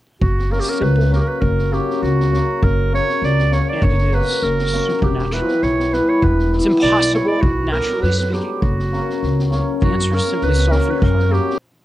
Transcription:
0.21 upright bass F#1, clarinet F#4, kick
0.39 snare
0.50 hammered dulcimer C#3 F#3 A#3 C#4, clarinet A#4, snare
0.59 clarinet G4
0.69 clarinet A#4, snare
0.81 upright bass C#2, clarinet B4, snare
0.99 snare
1.11 hammered dulcimer C#3 F#3 A#3 C#4, clarinet A#4, snare
1.15 clarinet G4 A#4
1.28 clarinet B4
1.41 upright bass F#1, clarinet A#4, kick
1.58 snare
1.71 hammered dulcimer C#3 F#3 A#3 C#4, clarinet G4, snare
1.90 snare
2.02 upright bass C#2, clarinet F#4, snare
2.20 snare
2.32 hammered dulcimer C#3 F#3 A#3 C#4, snare
2.62 upright bass F#1, clarinet A#4, kick
2.92 hammered dulcimer C#3 F#3 A#3 C#4, clarinet C#5, snare
3.09 snare
3.22 upright bass C#2, clarinet D5, snare
3.38 snare
3.51 hammered dulcimer C#3 F#3 A#3 C#4, clarinet C#5, snare
3.69 clarinet D5
3.82 upright bass F#1, clarinet C#5, kick
3.98 snare
4.11 hammered dulcimer C#3 F#3 A#3 C#4, clarinet B4, snare
4.28 snare
4.42 upright bass F#1, clarinet A#4, snare
4.58 snare
4.72 hammered dulcimer C#3 F#3 A#3 C#4, snare
4.88 snare
5.02 upright bass E1, clarinet G4, kick
5.18 snare
5.31 hammered dulcimer E3 G3 B3 E4, clarinet B4, snare
5.48 snare
5.62 upright bass B1, clarinet C#5, snare
5.79 snare
5.92 hammered dulcimer E3 G3 B3 E4, clarinet B4, snare
6.09 clarinet C#5
6.22 upright bass E1, clarinet B4, kick
6.39 snare
6.52 hammered dulcimer E3 G3 B3 E4, snare
6.70 snare
6.82 upright bass B1, clarinet D5, snare
7.00 snare
7.12 hammered dulcimer E3 G3 B3 E4, clarinet C#5, snare
7.28 clarinet D5
7.41 upright bass B1, clarinet F#4, kick
7.71 hammered dulcimer D3 F#3 B3 D4, clarinet A#4, snare
7.89 snare
8.02 upright bass F#2, clarinet B4, snare
8.19 clarinet B4, snare
8.31 hammered dulcimer D3 F#3 B3 D4, clarinet G4, snare
8.62 upright bass F#1, clarinet F#4, kick
8.79 snare
8.92 hammered dulcimer C#3 F#3 A#3 C#4, snare
9.10 snare
9.23 upright bass C#2, snare
9.39 snare
9.50 hammered dulcimer C#3 F#3 A#3 C#4, snare
9.82 upright bass F#2, clarinet F#4, kick
9.98 snare
10.11 hammered dulcimer C#3 F#3 A#3 C#4, clarinet A#4, snare
10.28 snare
10.41 upright bass C#2, clarinet B4, snare
10.58 snare
10.70 hammered dulcimer C#3 F#3 A#3 C#4, clarinet A#4, snare
10.91 clarinet B4
11.02 upright bass F#2, clarinet A#4, kick
11.19 snare
11.29 hammered dulcimer C#3 F#3 A#3 C#4, clarinet G4
11.33 snare
11.50 snare

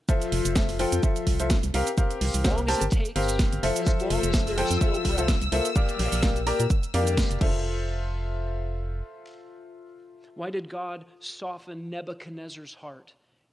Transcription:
0.09 upright piano F3 F4 A4 C5 E5, kick, shaker
0.22 closed hi-hat, shaker
0.32 fm bass F1, open hi-hat
0.45 fm bass F1, closed hi-hat, shaker
0.56 upright piano F3 F4 A4 C5 E5, kick, snare, shaker
0.69 open hi-hat, shaker
0.79 upright piano F3 F4 A4 C5 G5, open hi-hat
0.92 fm bass F2, closed hi-hat, shaker
1.03 upright piano F3 F4 A4 C5 E5, kick, shaker
1.16 closed hi-hat, shaker
1.27 fm bass C2, kick, open hi-hat
1.40 upright piano F3 F4 A4 C5 E5, closed hi-hat, shaker
1.50 kick, snare, shaker
1.63 fm bass C2, closed hi-hat, shaker
1.74 fm bass C2, upright piano C4 G4 A#4 C5 F5, open hi-hat
1.87 closed hi-hat, shaker
1.98 upright piano C4 G4 A#4 C5 F5, kick, shaker
2.11 closed hi-hat, shaker
2.21 fm bass C2, open hi-hat
2.34 fm bass C2, open hi-hat, shaker
2.44 upright piano C4 G4 A#4 C5 F5, kick, snare, shaker
2.58 closed hi-hat, shaker
2.68 upright piano C4 G4 A#4 C5 A5, open hi-hat
2.81 fm bass G1, closed hi-hat, shaker
2.92 kick, shaker
3.05 closed hi-hat, shaker
3.16 fm bass G1, upright piano C4 G4 A#4 C5 F5, open hi-hat
3.29 closed hi-hat, shaker
3.39 kick, snare, shaker
3.53 fm bass G1, closed hi-hat, shaker
3.63 fm bass F1, upright piano F3 F4 A4 C5 E5, open hi-hat
3.76 closed hi-hat, shaker
3.87 upright piano F3 F4 A4 C5 E5, violin section E6, kick, shaker
4.00 closed hi-hat, shaker
4.10 fm bass F1, open hi-hat
4.23 fm bass F1, closed hi-hat, shaker
4.34 upright piano F3 F4 A4 C5 E5, kick, snare, shaker
4.47 open hi-hat, shaker
4.57 upright piano F3 F4 A4 C5 G5, open hi-hat
4.71 fm bass F2, closed hi-hat, shaker
4.81 upright piano F3 F4 A4 C5 E5, kick, shaker
4.94 closed hi-hat, shaker
5.05 fm bass C2, kick, open hi-hat
5.18 upright piano F3 F4 A4 C5 E5, closed hi-hat, shaker
5.28 kick, snare, shaker
5.41 fm bass C2, closed hi-hat, shaker
5.52 fm bass C2, upright piano A#3 F4 A4 C5 E5, open hi-hat
5.65 closed hi-hat, shaker
5.76 upright piano A#3 G4 A#4 D5 F5, kick, shaker
5.89 closed hi-hat, shaker
5.99 fm bass A#1, open hi-hat
6.12 fm bass A#1, open hi-hat, shaker
6.23 upright piano A#3 G4 A#4 D5 F5, kick, snare, shaker
6.36 closed hi-hat, shaker
6.47 upright piano A#3 G4 A#4 D5 A#5, open hi-hat
6.60 fm bass A#2, closed hi-hat, shaker
6.70 kick, shaker
6.83 closed hi-hat, shaker
6.94 fm bass F2, upright piano A#3 G4 A#4 D5 F5, open hi-hat
7.07 closed hi-hat, shaker
7.17 kick, snare, shaker
7.31 fm bass F1, closed hi-hat, shaker
7.41 fm bass F1, upright piano F4 A4 C5 E5, kick, crash

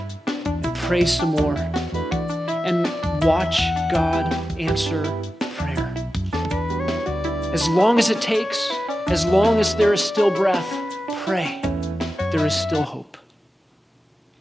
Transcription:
Already playing: fretless electric bass G2, synth arpeggio sound E4
0.10 closed hi-hat
0.27 synth arpeggio sound D4, snare, closed hi-hat
0.45 fretless electric bass E2, synth arpeggio sound D4, kick, closed hi-hat
0.63 fretless electric bass B1, synth arpeggio sound E4, kick, closed hi-hat, shaker
0.82 synth arpeggio sound E4, grand piano D5, snare, closed hi-hat
1.01 fretless electric bass B1, grand piano E5, kick, closed hi-hat
1.19 synth arpeggio sound D4, grand piano G5, closed hi-hat
1.36 fretless electric bass E2, grand piano A3 D4 E4 F#4, synth arpeggio sound D4, kick, closed hi-hat, shaker
1.56 fretless electric bass E2, synth arpeggio sound E4, closed hi-hat
1.74 synth arpeggio sound F#4, snare, closed hi-hat
1.92 fretless electric bass E2, grand piano A3 D4 E4 F#4, soprano saxophone B4, closed hi-hat
2.11 fretless electric bass E3, synth arpeggio sound F#4, soprano saxophone D5, kick, closed hi-hat
2.28 synth arpeggio sound D4, closed hi-hat, shaker
2.48 synth arpeggio sound E4, soprano saxophone E5, closed hi-hat
2.67 closed hi-hat
2.84 synth arpeggio sound D4, soprano saxophone D5, snare, closed hi-hat
3.03 fretless electric bass E2, synth arpeggio sound D4, kick, closed hi-hat
3.21 fretless electric bass E2, synth arpeggio sound E4, soprano saxophone E5, kick, closed hi-hat, shaker
3.40 synth arpeggio sound E4, closed hi-hat
3.58 fretless electric bass E2, soprano saxophone F#5, kick, closed hi-hat
3.76 synth arpeggio sound D4, closed hi-hat
3.94 fretless electric bass E2, synth arpeggio sound D4, soprano saxophone G5, kick, closed hi-hat, shaker
4.13 grand piano G3 B3 E4 G4, synth arpeggio sound E4, closed hi-hat
4.31 synth arpeggio sound G4, snare, closed hi-hat
4.50 kick, closed hi-hat
4.67 fretless electric bass G2, grand piano G3 B3 E4 G4, synth arpeggio sound G4, kick, snare, closed hi-hat
4.86 synth arpeggio sound D4, closed hi-hat, shaker
5.04 synth arpeggio sound E4, closed hi-hat
5.23 closed hi-hat
5.40 synth arpeggio sound D4, snare, closed hi-hat, shaker
5.58 fretless electric bass E2, synth arpeggio sound D4, closed hi-hat, shaker
5.76 fretless electric bass B1, synth arpeggio sound E4, kick, closed hi-hat, shaker
5.96 synth arpeggio sound E4, closed hi-hat
6.15 fretless electric bass F#2, kick, closed hi-hat
6.31 fretless electric bass E2, synth arpeggio sound D4, soprano saxophone A4, snare, shaker
6.45 floor tom
6.50 fretless electric bass E2, synth arpeggio sound D4, soprano saxophone B4, kick, closed hi-hat, shaker
6.68 grand piano G3 B3 D4 F#4, closed hi-hat, shaker
6.80 soprano saxophone C#5
6.88 synth arpeggio sound E4, snare, closed hi-hat
7.06 fretless electric bass D2, synth arpeggio sound F#4, soprano saxophone D5, closed hi-hat
7.24 grand piano G3 B3 D4 E4, synth arpeggio sound E4, closed hi-hat
7.42 closed hi-hat, shaker
7.61 synth arpeggio sound D4, soprano saxophone B4, snare, closed hi-hat
7.79 synth arpeggio sound E4, closed hi-hat
7.97 synth arpeggio sound D4, soprano saxophone D5, snare, closed hi-hat
8.15 synth arpeggio sound C#4, snare, closed hi-hat, shaker
8.28 soprano saxophone D5
8.34 soprano saxophone C#5, closed hi-hat, shaker
8.52 synth arpeggio sound D4, closed hi-hat
8.70 synth arpeggio sound E4, soprano saxophone B4, snare, closed hi-hat, shaker
8.88 synth arpeggio sound C#4, soprano saxophone D5, closed hi-hat
9.07 fretless electric bass E2, synth arpeggio sound D4, soprano saxophone E5, kick, closed hi-hat, shaker
9.25 fretless electric bass E2, grand piano G3 B3 D4 F#4, closed hi-hat, shaker
9.43 synth arpeggio sound E4, snare, closed hi-hat
9.61 synth arpeggio sound F#4, closed hi-hat
9.80 grand piano G3 B3 D4 F#4, synth arpeggio sound E4, soprano saxophone D5, snare, closed hi-hat
9.99 snare, closed hi-hat, shaker
10.17 synth arpeggio sound D4, soprano saxophone C#5, closed hi-hat
10.35 synth arpeggio sound E4, closed hi-hat
10.53 synth arpeggio sound D4, soprano saxophone B4, snare, closed hi-hat
10.71 synth arpeggio sound C#4, snare, closed hi-hat, shaker
10.90 closed hi-hat, shaker
11.08 synth arpeggio sound D4, grand piano D5, closed hi-hat
11.27 synth arpeggio sound E4, grand piano F#5, closed hi-hat, shaker
11.37 grand piano G5
11.45 synth arpeggio sound C#4, snare, closed hi-hat
11.63 fretless electric bass E2, grand piano A3 B3 C#4 E4, synth arpeggio sound C#4, kick, closed hi-hat, shaker
11.82 closed hi-hat, shaker
12.00 synth arpeggio sound E4, snare, closed hi-hat
12.19 fretless electric bass F#2, synth arpeggio sound F#4, soprano saxophone C#5, closed hi-hat
12.37 synth arpeggio sound E4, soprano saxophone E5, snare, closed hi-hat
12.55 snare, closed hi-hat, shaker
12.73 synth arpeggio sound D4, soprano saxophone F#5, closed hi-hat

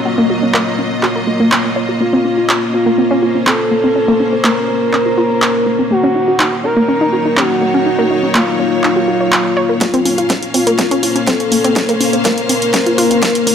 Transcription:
Already playing: string section F#3 A#3 F4 D#5, ambient pad A#3 C#4 C#5
0.05 ambient pad F4, synth arpeggio sound F#4
0.18 synth arpeggio sound A#3
0.30 synth arpeggio sound F#4
0.42 synth arpeggio sound C#4
0.54 synth arpeggio sound A#3, clap
0.79 synth arpeggio sound C#4
1.03 synth arpeggio sound F#4, clap
1.16 synth arpeggio sound A#4
1.27 synth arpeggio sound A#3
1.40 synth arpeggio sound A#3
1.52 synth arpeggio sound C#4, clap
1.76 synth arpeggio sound C#5
1.89 synth arpeggio sound F#4
2.00 synth arpeggio sound A#3, ambient pad C#4 F4 C5, string section C#4, analog synth lead F4
2.13 synth arpeggio sound C4
2.25 synth arpeggio sound C#4
2.38 synth arpeggio sound F4
2.49 synth arpeggio sound C#4, clap
2.74 synth arpeggio sound C4, analog synth lead F4
2.86 synth arpeggio sound A#3, string section C5
2.98 synth arpeggio sound C4
3.11 synth arpeggio sound C#4
3.22 synth arpeggio sound F4
3.35 synth arpeggio sound C#4
3.47 synth arpeggio sound C4, analog synth lead A4, clap
3.71 synth arpeggio sound A#3
3.84 synth arpeggio sound C4
3.96 synth arpeggio sound C#4, ambient pad D#4
4.08 synth arpeggio sound A#3
4.20 synth arpeggio sound C#4
4.33 synth arpeggio sound C4
4.44 synth arpeggio sound A#3, analog synth lead A#4, clap
4.69 synth arpeggio sound C4
4.93 synth arpeggio sound C#4, clap
5.06 synth arpeggio sound F4
5.18 synth arpeggio sound F4
5.30 synth arpeggio sound C4
5.42 clap
5.66 synth arpeggio sound A#3
5.79 synth arpeggio sound C4
5.91 string section D#3, ambient pad F#3 A#3 D#4 C#5, synth arpeggio sound A#3, analog synth lead F#4
6.03 synth arpeggio sound C#4
6.10 string section D#4
6.15 synth arpeggio sound D#4
6.28 synth arpeggio sound F#4
6.40 synth arpeggio sound D#4, clap
6.64 synth arpeggio sound C#4, analog synth lead A#4
6.75 synth arpeggio sound A#3, string section C#5
6.88 synth arpeggio sound C#4
7.01 synth arpeggio sound D#4
7.13 synth arpeggio sound F#4
7.25 synth arpeggio sound D#4
7.37 synth arpeggio sound C#4, analog synth lead F#4, clap
7.62 synth arpeggio sound A#3
7.74 synth arpeggio sound C#4
7.86 synth arpeggio sound D#4
7.99 synth arpeggio sound A#3
8.10 synth arpeggio sound D#4
8.23 synth arpeggio sound C#4
8.35 synth arpeggio sound A#3, analog synth lead F4, clap
8.59 synth arpeggio sound C#4
8.84 synth arpeggio sound D#4, clap
8.96 synth arpeggio sound F#4
9.08 synth arpeggio sound F#4
9.21 synth arpeggio sound C#5
9.32 clap
9.57 synth arpeggio sound C#5
9.69 synth arpeggio sound A#4
9.81 ambient pad A#3 C#4 F4 C5, synth arpeggio sound A#3, string section C#4, analog synth lead F4, kick, snare, closed hi-hat
9.90 synth arpeggio sound C4, string section F5
9.94 string section A#3, closed hi-hat
10.05 synth arpeggio sound C#4, open hi-hat
10.18 synth arpeggio sound F4, closed hi-hat
10.30 synth arpeggio sound C#4, kick, snare, closed hi-hat
10.43 closed hi-hat
10.54 synth arpeggio sound C4, analog synth lead F4, open hi-hat
10.67 synth arpeggio sound A#3, closed hi-hat
10.79 synth arpeggio sound C4, kick, snare, closed hi-hat
10.91 synth arpeggio sound C#4, closed hi-hat
11.01 synth arpeggio sound F4, string section C5, open hi-hat
11.16 synth arpeggio sound C#4, closed hi-hat
11.27 synth arpeggio sound C4, analog synth lead A4, kick, snare, closed hi-hat
11.40 closed hi-hat
11.52 synth arpeggio sound A#3, open hi-hat
11.64 synth arpeggio sound C4, closed hi-hat
11.76 synth arpeggio sound C#4, ambient pad D#4, kick, snare, closed hi-hat
11.89 synth arpeggio sound A#3, closed hi-hat
12.00 synth arpeggio sound C#4, open hi-hat
12.13 synth arpeggio sound C4, closed hi-hat
12.25 synth arpeggio sound A#3, analog synth lead A#4, kick, snare, closed hi-hat
12.38 closed hi-hat
12.49 synth arpeggio sound C4, open hi-hat
12.62 closed hi-hat
12.74 synth arpeggio sound C#4, kick, snare, closed hi-hat
12.86 synth arpeggio sound F4, closed hi-hat
12.98 synth arpeggio sound F4, open hi-hat
13.11 synth arpeggio sound C4, closed hi-hat
13.22 kick, snare, closed hi-hat
13.35 closed hi-hat
13.47 synth arpeggio sound A#3, open hi-hat

